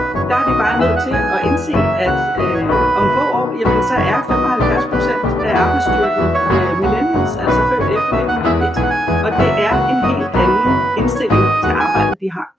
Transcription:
Already playing: B4
0.14 F#1 F#2 D#3 B3 C#4 F#4 C#5
0.31 D#5
0.46 B1 B2 D#3 B3 C#4 F#4
0.63 D2 F#5
0.67 C#2 D2
0.75 D#2 E2 E3 G#3
0.79 B3 G#4 E5
0.96 F#5
1.10 B1 B2 E3 G#3 B3 G#4 G#5
1.42 E2 E3 G#3 B3 G#4
1.73 F#1 F#2 E3 F#3 A#3 C#4 F#4 E5
2.05 C#2 C#3 E3 A#3 C#4 F#4 F#5
2.37 F#1 F#2 E3 F#3 A#3 C#4 F#4 D#5
2.53 A1 C#5
2.57 G#1
2.61 A1 A#1
2.68 B1 B2 D#3 A#3 B3 F#4 B4
3.00 F#1 F#2 D#3 A#3 B3 F#4
3.33 B1 B2 D#3 A#3 B3 F#4
3.65 B1 B2 D#3 F#3 B3 D#4 F#4 B4
3.96 F#1 F#2 D#3 F#3 B3 D#4 F#4 C#5
4.13 D#5
4.28 B1 B2 D#3 F#3 B3 D#4 F#4 D#5
4.60 B1 B2 D3 A3 B3 G4 D5
4.77 C#5
4.91 B1 B2 D3 A3 B3 G4 B4
5.23 B1 B2 D3 A3 B3 G4
5.39 D2 D5
5.43 C#2 D2
5.47 D#2 E5
5.54 E2 E3 G#3 B3 E4 F#4 F#5
5.85 B1 B2 E3 G#3 B3 E4 F#4
6.03 E5
6.18 E2 E3 G#3 B3 E4 F#4
6.34 C#5
6.38 D#2 E2
6.46 F2 F#2 C#3 F#3 G#3 A#3
6.50 F#1 A#3 F#4 G#4
6.82 C#2 C#3 G#3 A#3 F#4 G#4 F#5
7.14 F#1 F#2 C#3 F#3 G#3 A#3 F#4 G#4
7.31 A1
7.35 G#1 A1
7.43 A#1 B1 B2 D#3 B3 C#4 F#4
7.47 D#4 B4
7.79 F#1 F#2 D#3 B3 C#4 D#4 F#4 B4 C#5
7.96 D#5
8.12 B1 B2 D#3 B3 C#4 D#4 F#4 B4 E5
8.28 D2 F#5
8.32 C#2
8.36 D2
8.40 D#2 E2 B3 E4
8.44 E2 E3 G#3 B3 G#4 E5
8.61 F#5
8.76 B1 B2 E3 G#3 B3 E4 G#4 G#5
8.83 F#5
8.90 G#5
9.07 E2 E3 G#3 B3 E4 G#4
9.27 D#2 E2
9.32 F2 F#5
9.39 F#1 F#2 E3 F#3 A#3 C#4 E4 F#4 E5
9.70 C#2 C#3 E3 A#3 C#4 E4 F#4 F#5
10.02 F#1 F#2 E3 F#3 A#3 C#4 E4 F#4 D#5
10.20 C#5
10.34 B1 B2 D#3 A#3 B3 D#4 F#4 A#4 B4
10.65 F#1 F#2 D#3 A#3 B3 D#4 F#4 A#4
10.97 B1 B2 D#3 A#3 B3 D#4 F#4 A#4
11.15 C#5
11.30 G#1 G#2 D#3 G#3 B3 F#4 G#4 D#5
11.62 D#1 D#2 D#3 G#3 B3 F#4 G#4 F#5
11.80 G#5
11.94 G#1 G#2 D#3 G#3 B3 F#4 G#4

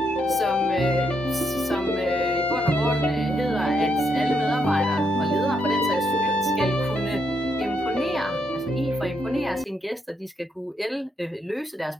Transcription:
Already playing: C2 C4 E4 C5 A5
0.00 G4
0.16 C5 G5
0.30 B4
0.45 C5
0.61 E4
0.77 C2 F5
0.93 C5
1.08 F4 D5
1.24 C4
1.41 F4
1.55 C4
1.71 F4 E5
1.87 A4
2.04 C5 F5
2.19 B4
2.35 C5
2.51 F4
2.68 D2 E5
2.85 A4
3.01 D4 F#5
3.17 A3
3.33 D4
3.49 A3
3.65 D4 G5
3.81 A4
3.98 D4 F#5
4.13 C4
4.30 A4
4.47 D4
4.64 G2 G5
4.80 B4 B5
4.97 D4 A5
5.14 B3
5.30 D4
5.47 B3
5.61 D4 B5
5.80 A4
5.93 B4 A5
6.13 A4
6.28 B4
6.46 D4
6.60 C2 D5
6.77 C5
6.94 E4 E5
7.11 C4
7.28 E4
7.44 C4
7.61 E4 F#5
7.78 G4
7.95 C5 D5
8.13 B4
8.32 C5
8.49 E4
8.66 C2 C5
8.86 C5
9.02 F4
9.19 C4
9.36 F4
9.55 C4

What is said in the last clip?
som, øh, som øh, i bund og grund øh, hedder, at alle medarbejdere og ledere for den sags skyld skal kunne imponere, altså I for at imponere sine gæster, de skal kunne el, øh, løse deres